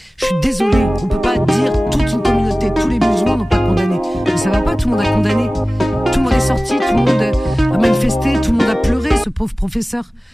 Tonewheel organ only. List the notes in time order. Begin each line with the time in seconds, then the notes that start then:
0.73 G#3 D#4 G4
1.10 G#3 D#4 G4
1.61 G#3 D#4 F4
2.12 G#3 D#4 G4
2.50 G#3 D#4 G4
3.01 G#3 D#4 G4
3.52 C4 D#4 G#4
3.90 C4 D#4 F4
4.41 C4 D#4 G#4
4.92 C4 D#4 G#4
5.30 C4 D#4 G#4
5.80 C4 D#4 G#4
6.31 C4 D#4 G4
6.69 C4 D#4 G4
7.20 C4 D#4 G4
7.70 C4 D#4 F4
8.08 C4 D#4 G4
8.59 C4 D#4 G4
9.10 A#3 D#4 G#4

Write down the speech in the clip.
Je suis désolée, on peut pas dire toute une communauté, tous les musulmans n'ont pas condamné, mais ça va pas. Tout le monde a condamné. Tout le monde est sorti, tout le monde a manifesté, tout le monde a pleuré, ce pauvre professeur.